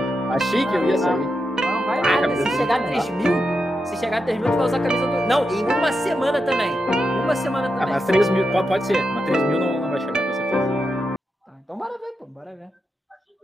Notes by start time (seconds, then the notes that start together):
Already playing: C2 C3 C4 E4 G4 A#4 D5
0.41 C5
0.81 C4 D#4 G4 A4
0.89 E4
1.58 B4
1.62 C5
2.02 D2 D3 D4 E4 A4 C5 D5
2.09 F4
2.46 C5
3.01 A#4
3.24 F1 F2 D#4 F4 A4 C5 D#5
4.45 A#1 A#2 D4 F4 A4 A#4
4.90 D5
5.66 D4 F4 C5 A5
5.70 A#4
6.26 A4
6.52 C5
6.87 C2 C3 C4 F4 G4 A#4
6.93 C5
8.08 C2 C3 C4 E4 G4 A#4
8.13 D5
8.94 C5
9.30 C4 D4 G4 A4
9.34 E4 E5
10.15 D5
10.51 C2 C3 C4 D4 G4 C5
10.59 E4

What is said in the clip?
Achei que ah, eu ia sair. Não, vai ah, nada. Se chegar a 3 mil, se chegar a 3 mil, tu vai usar a camisa do. Não, em uma semana também. Uma semana também. Ah, mas 3 mil, pode, pode ser, mas 3 mil não, não vai chegar com certeza. Tá, então bora ver, pô, bora ver.